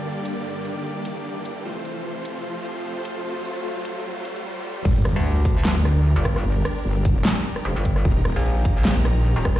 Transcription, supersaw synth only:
X:1
M:4/4
L:1/8
Q:"Swing 16ths" 1/4=150
K:Gm
V:1 name="Supersaw synth"
[G,,D,B,Gd]8 | [F,,C,A,Fc]8- | [F,,C,A,Fc]8 | [DGB]8- |
[DGB]8 | [E,EBb]8 |]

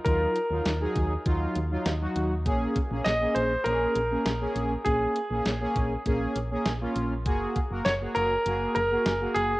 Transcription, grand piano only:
X:1
M:4/4
L:1/8
Q:1/4=100
K:Bbm
V:1 name="Grand piano"
B4 z4 | z2 e c B4 | A4 z4 | z2 d B2 B2 A |]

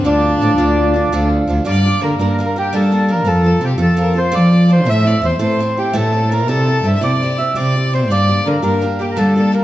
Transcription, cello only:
X:1
M:9/8
L:1/8
Q:3/8=112
K:Dm
V:1 name="Cello" clef=bass
D,,2 A,, D,,3 D,,2 D,, | [K:Gdor] G,,2 D, G,, z2 G,3 | F,,2 C, F,, z2 F,3 | A,,2 E,, A,, z2 A,,3 |
C,2 G,, C, z2 C,3 | G,,2 D, G,, z2 G,3 |]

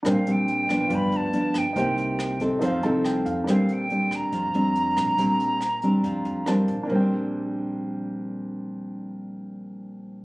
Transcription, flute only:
X:1
M:4/4
L:1/8
Q:1/4=140
K:Bb
V:1 name="Flute"
f g3 =b a2 g- | g3 z4 z | f g2 b4- b- | b6 z2 |
z8 | z8 |]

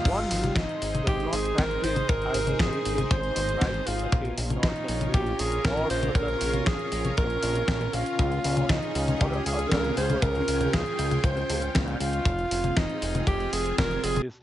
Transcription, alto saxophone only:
X:1
M:4/4
L:1/8
Q:1/4=118
K:Ab
V:1 name="Alto saxophone"
F2 E2 G A B c | B2 A2 c3 F- | F z E2 G A B c | B2 A2 B3 F- |
F2 E2 G A B c | B2 A2 c2 z F- | F2 E2 G A B A |]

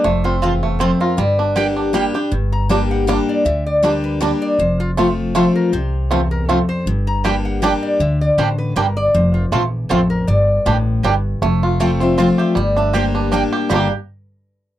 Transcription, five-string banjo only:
X:1
M:3/4
L:1/8
Q:"Swing" 1/4=158
K:Gdor
V:1 name="Five-string banjo"
A, C F A, C F | G, D D, D G, G | z2 [G,D] z [G,D] z | z2 [G,D] z [G,D] z |
z2 [A,CF] z [A,CF] z | z2 [A,CF] z [A,CF] z | z2 [G,D] z [G,D] z | z2 [G,D] z [G,D] z |
z2 [A,CF] z [A,CF] z | z2 [G,D] z [G,D] z | A, F A, C F G | G, D G D D G |
[G,B,DG] z4 z |]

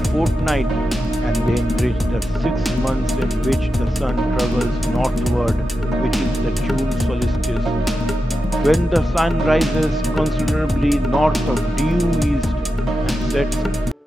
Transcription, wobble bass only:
X:1
M:4/4
L:1/8
Q:"Swing 16ths" 1/4=138
K:Ebm
V:1 name="Wobble bass" clef=bass
E,,,4 E,,,4 | E,,,4 E,,,4 | E,,,4 E,,,4 | E,,,4 E,,,4 |
E,,,4 E,,,4 | E,,,4 E,,,4 | E,,,4 E,,,4 | E,,,4 E,,,4 |]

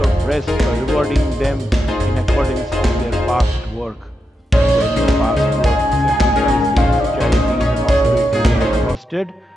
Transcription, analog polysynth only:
X:1
M:4/4
L:1/16
Q:"Swing 16ths" 1/4=107
K:Bbm
V:1 name="Analog polysynth"
[EFAc]2 z [EFAB]2 z [EFAc]4- [EFAc] z2 [EFAc]2 z | [EFAc]2 z [EFAc]2 z [EFAc]2 z8 | [DEAc]2 z [DEAc]2 z [DEAc]4- [DEAc] z2 [DEAB]2 z | [DEAc]2 z [DEAc]2 z [DEAd]4- [DEAd] z2 [DEAc]2 z |]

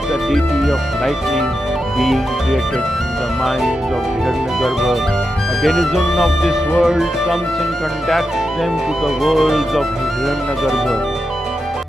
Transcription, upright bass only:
X:1
M:4/4
L:1/16
Q:"Swing" 1/4=203
K:Ddor
V:1 name="Upright bass" clef=bass
D,,3 A,,, D,,4 D,,4 A,,,2 z2 | G,,,3 D,, G,,,4 G,,,4 G,,,2 z2 | D,,3 A,,, D,,4 D,,4 D,,2 z2 | E,,3 B,,, E,,4 E,,4 F,,2 z2 |
G,,3 D,, G,,4 G,,4 E,,2 z2 | D,,3 A,,, D,,4 D,,4 D,,2 z2 | z16 | z16 |
z16 | z16 |]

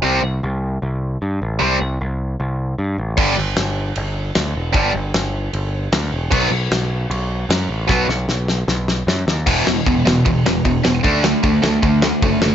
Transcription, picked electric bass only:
X:1
M:4/4
L:1/8
Q:1/4=153
K:Em
V:1 name="Picked electric bass" clef=bass
C,, C,, C,,2 C,,2 G,, A,,, | C,, C,, C,,2 C,,2 G,, A,,, | G,,, G,,, G,,,2 G,,,2 D,, E,,, | G,,, G,,, G,,,2 G,,,2 D,, E,,, |
B,,, B,,, B,,,2 B,,,2 F,, A,,, | B,,, B,,, B,,,2 B,,,2 F,, ^D,, | E,,, E,,, E,,, E,,, E,,, E,,, E,,, E,,, | D,,2 D,, D,, D,,2 F,,,2 |]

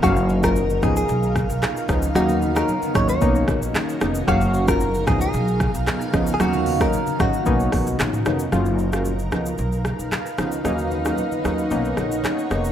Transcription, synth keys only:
X:1
M:4/4
L:1/16
Q:1/4=113
K:F#
V:1 name="Synth keys"
[F,A,Ce]3 [F,A,CE] z2 [E,B,CD]2 z6 [E,B,CD]2 | [F,A,CD]3 [F,A,CD] z2 [F,A,CD]2 [A,B,CD]6 [A,B,CD]2 | [F,A,Ce]3 [F,A,CE] z2 [E,B,CD]2 z6 [E,B,CD]2 | [F,A,CD]3 [F,A,CD] z2 [F,A,CD]2 [A,B,CD]6 [A,B,CD]2 |
[F,A,CE]3 [F,A,CE] z2 [E,B,CD]2 z6 [E,B,CD]2 | [F,A,CD]3 [F,A,CD] z2 [F,A,CD]2 [A,B,CD]6 [A,B,CD]2 |]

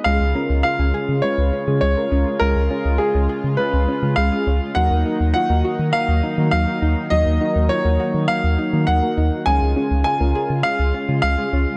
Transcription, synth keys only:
X:1
M:4/4
L:1/16
Q:1/4=102
K:Db
V:1 name="Synth keys"
[A,DFA]2 [A,DFB]3 [A,DFA]3 [A,DF_c]3 [A,DFA]2 [A,DFB]3 | [A,DFA]2 [A,DFA]3 [A,DFA]3 [A,DFA]3 [A,DFA]2 [A,DFA]3 | [B,EGB]2 [B,EGB]3 [B,EGB]3 [B,EGB]3 [B,EGB]2 [B,EGB]3 | [B,EGB]2 [B,EGB]3 [B,EGB]3 [B,EGB]3 [B,EGB]2 [B,EGB]3 |
[A,DFA]2 [A,DFA]3 [A,DFB]3 [A,DFA]3 [A,DFA]2 [A,DFA]3 |]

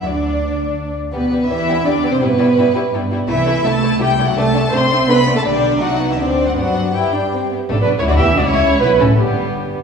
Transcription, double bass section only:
X:1
M:3/4
L:1/16
Q:1/4=165
K:G
V:1 name="Double bass section" clef=bass
D,,8- D,,2 z2 | E,,4 E,,4 E,,4 | G,,4 G,,4 G,,4 | C,,4 C,,4 C,,4 |
C,,4 C,,4 C,,4 | B,,,4 C,,4 D,,4 | G,,8- G,,2 z2 | [K:Glyd] A,,, B,,,2 C,, D,, E,,2 D,, C,,4 |
B,,,2 A,,,2 G,,,6 z2 |]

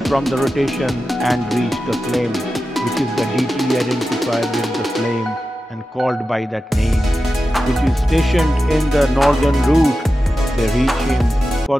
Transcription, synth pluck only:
X:1
M:4/4
L:1/16
Q:1/4=144
K:E
V:1 name="Synth pluck"
z8 z2 f g z4 | b z8 z b b g2 z2 | z8 z2 f g z4 | b z f f z4 z f f z4 z |
z8 z2 f g z4 | b z8 z b b g2 z2 | z8 z2 f g z4 |]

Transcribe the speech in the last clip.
from the rotation and reach the flame, which is the deity identified with the flame and called by that name, which is stationed in the northern route. They reach him, for